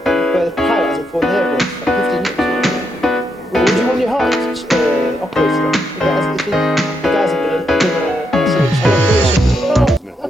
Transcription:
0.06 C#4 E4 G#4 B4
0.57 C#4 E4 G#4 C#5
1.22 B3 D4 F#4 B4
1.61 snare, clap
1.87 B3 D4 F#4 B4
2.26 clap
2.38 B3 D4 F#4 D5
2.64 snare, clap
3.03 B3 D4 F#4 B4
3.55 B3 E4 A4 B4
3.68 snare, clap
4.19 B3 E4 A4 B4
4.32 clap
4.71 B3 E4 A4 B4, snare, clap
5.36 D#3 C4 D#4 G#4 C5
5.74 snare, clap
6.00 D#3 C4 D#4 G#4 C5
6.39 clap
6.52 D#3 C4 D#4 G#4 D#5
6.78 snare, clap
7.04 C#4 E4 G#4 B4
7.68 C#4 E4 G#4 B4
7.81 snare, clap
8.07 F#5
8.33 C#4 E4 G#4 C#5 G#5, high tom, reverse cymbal
8.46 high tom
8.59 mid tom
8.72 mid tom
8.85 C#4 E4 G#4 B4 B5, mid tom
8.98 mid tom
9.11 floor tom
9.24 floor tom
9.36 B1 B2 D3 F#3 B3 D4 F#4 B4, kick, snare, closed hi-hat, crash, riser
9.49 closed hi-hat
9.62 C#5, muted clean electric guitar stroke
9.75 B1 D4, closed hi-hat
9.88 E4 D5, kick, snare, closed hi-hat

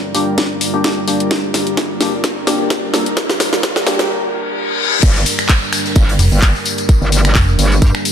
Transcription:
Already playing: G3 D4 F4 A#4 D5, riser
0.14 A#3 D4 G4, open hi-hat
0.38 kick, snare, closed hi-hat
0.61 open hi-hat
0.74 A#3 D4 G4
0.84 A#3 D4 G4, kick, snare, closed hi-hat
1.08 A#3 D4 G4, open hi-hat
1.20 closed hi-hat
1.31 kick, snare, closed hi-hat
1.54 snare, open hi-hat
1.67 closed hi-hat
1.77 kick, snare, closed hi-hat
2.01 A#3 D4 G4, snare, open hi-hat
2.24 kick, snare, closed hi-hat
2.47 A#3 D4 G4, snare, open hi-hat
2.70 kick, snare, closed hi-hat
2.94 A#3 D4 A4, snare, open hi-hat
3.06 closed hi-hat
3.17 kick, snare, closed hi-hat
3.30 snare, closed hi-hat
3.40 snare, open hi-hat
3.53 snare, closed hi-hat
3.63 kick, snare, closed hi-hat
3.76 snare
3.87 A#3 D4 G4, snare, open hi-hat
3.99 snare, closed hi-hat
4.10 reverse cymbal
5.03 G1 G3 D4 A#4, kick, closed hi-hat, crash, tambourine, downlifter
5.16 snare, tambourine
5.26 open hi-hat, tambourine
5.39 finger snap, closed hi-hat, tambourine
5.49 kick, snare, clap, closed hi-hat, tambourine
5.62 tambourine
5.73 finger snap, open hi-hat, tambourine
5.85 snare, tambourine
5.95 G1, kick, closed hi-hat, tambourine
6.09 closed hi-hat, tambourine
6.19 F1, open hi-hat, tambourine
6.32 G1, tambourine
6.42 kick, snare, clap, closed hi-hat, tambourine
6.55 snare, tambourine
6.65 open hi-hat, tambourine
6.78 closed hi-hat, tambourine
6.89 kick, closed hi-hat, tambourine
7.02 G1, tambourine
7.12 snare, open hi-hat, tambourine
7.25 finger snap, closed hi-hat, tambourine
7.35 F1, kick, snare, clap, closed hi-hat, tambourine
7.49 tambourine
7.59 G1, open hi-hat, tambourine
7.71 snare, tambourine
7.82 G2, kick, closed hi-hat, tambourine
7.95 finger snap, tambourine
8.05 open hi-hat, tambourine

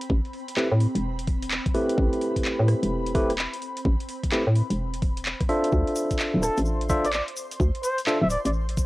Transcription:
Already playing: C4 B5
0.02 closed hi-hat
0.10 A1, kick
0.25 closed hi-hat
0.34 open hi-hat
0.48 closed hi-hat
0.57 A3 C4 E4 G4 B4, clap
0.72 A2
0.80 open hi-hat
0.95 E1, closed hi-hat
1.19 closed hi-hat
1.27 kick, open hi-hat
1.42 closed hi-hat
1.51 clap
1.66 kick, closed hi-hat
1.74 A3 C4 E4 G4 B4, open hi-hat
1.89 closed hi-hat
1.98 A1, kick
2.13 closed hi-hat
2.21 open hi-hat
2.36 kick, closed hi-hat
2.45 clap
2.59 A2
2.68 cross-stick, open hi-hat
2.83 E1, closed hi-hat
3.06 closed hi-hat
3.15 A3 C4 E4 G4 B4, kick, open hi-hat
3.30 cross-stick, closed hi-hat
3.38 clap
3.53 closed hi-hat
3.62 open hi-hat
3.77 closed hi-hat
3.85 A1, kick
4.00 closed hi-hat
4.09 open hi-hat
4.24 kick, closed hi-hat
4.32 A3 C4 E4 G4 B4, clap
4.47 A2
4.55 open hi-hat
4.70 E1, closed hi-hat
4.94 closed hi-hat
5.02 kick, open hi-hat
5.17 closed hi-hat
5.26 clap
5.41 kick, cross-stick, closed hi-hat
5.49 D4 F4 A4 C5 E5, open hi-hat
5.64 closed hi-hat
5.72 D2 C5 C6, kick, shaker
5.88 closed hi-hat
5.96 open hi-hat, shaker
6.11 kick, closed hi-hat, shaker
6.19 clap, shaker
6.34 D1
6.43 A4, cross-stick, open hi-hat, shaker
6.57 A1, closed hi-hat, shaker
6.65 shaker
6.81 closed hi-hat
6.89 D4 F4 A4 C5 E5, kick, open hi-hat, shaker
7.05 D5, cross-stick, closed hi-hat, shaker
7.13 D5, clap, shaker
7.28 closed hi-hat
7.37 open hi-hat, shaker
7.51 closed hi-hat, shaker
7.60 D2, kick, shaker
7.75 closed hi-hat
7.83 C5, open hi-hat, shaker
7.98 closed hi-hat, shaker
8.07 D4 F4 A4 C5 E5, clap, shaker
8.22 D1 E5
8.30 D5, open hi-hat, shaker
8.45 A1 D5, closed hi-hat, shaker
8.53 shaker
8.69 closed hi-hat
8.77 kick, open hi-hat, shaker

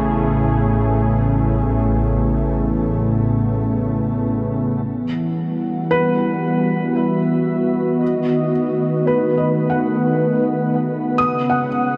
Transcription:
Already playing: A1 C#3 A3 B3 E4 G#4
4.86 E3 F#5
5.06 G3
5.31 F#4
5.91 B4
6.28 B4
6.95 E5
7.99 D#3 D#5
8.20 A3
9.06 B4
9.38 D#5
9.70 F#5
11.18 C#3 F#5 D#6
11.39 G#3
11.50 F#5
11.76 E4

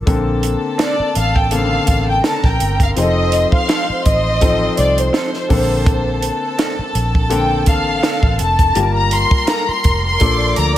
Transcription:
0.06 A#1 D3 A#3 C4 A4 A5, kick, closed hi-hat
0.43 closed hi-hat
0.78 C4 D4 A4 D5, snare, closed hi-hat
0.99 muted fingered electric bass stroke
1.15 A1 F5, closed hi-hat
1.36 G5, kick
1.51 C#3 A#3 C4 A4 F5, closed hi-hat
1.57 D3
1.87 A1, kick, closed hi-hat
2.09 G5
2.24 C4 D4 A4 A#4 A5 A#5, snare, closed hi-hat
2.43 A#1 G5, kick, snare
2.60 G1, closed hi-hat
2.80 F5, kick, closed hi-hat
2.96 F1 F3 C4 D#4 G#4 C5 D#5 C6, closed hi-hat
3.03 A4
3.32 closed hi-hat
3.52 F5, kick
3.68 C4 D#4 A4, snare, closed hi-hat
3.89 muted fingered electric bass stroke
4.06 A1 D#5, kick, closed hi-hat
4.41 F3 C4 D#4 A4, kick, closed hi-hat
4.77 C2 D5, closed hi-hat
4.98 C5, closed hi-hat
5.13 C4 D#4 A4, snare, closed hi-hat
5.34 snare
5.49 A#1 D3 A#3 C4 A4 A5, kick, open hi-hat
5.86 kick, closed hi-hat
6.22 closed hi-hat
6.58 C4 D4 A4, snare, closed hi-hat
6.79 muted fingered electric bass stroke
6.95 A#1, closed hi-hat
7.15 kick
7.30 D3 A#3 C4 A4 G5, closed hi-hat
7.66 A1 F5, kick, closed hi-hat
8.03 C4 D4 A4, snare, closed hi-hat
8.23 A1, kick
8.39 F1 A5, closed hi-hat
8.59 kick, closed hi-hat
8.75 G1 G3 A#3 F4 G4 A#4 A#5, closed hi-hat
8.83 A#4
8.97 A#5
9.11 C6, closed hi-hat
9.31 kick
9.47 A#3 F4 A4 A#5, snare, closed hi-hat
9.68 C6, muted fingered electric bass stroke
9.84 F1, kick, closed hi-hat
10.06 C6
10.20 A#1 F3 A#3 D4 A4 D5 D6, kick, closed hi-hat
10.56 D2 A#5, closed hi-hat

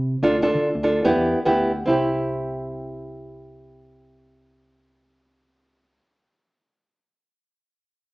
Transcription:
Already playing: C3
0.22 D2 D4 F4 A4
0.42 D4 F4 A4
0.55 D3
0.75 D2
0.83 D4 F4 A4
1.04 E2 B3 E4 G4
1.16 E2
1.45 D2 B3 E4 G4
1.86 C2 C4 E4 G4

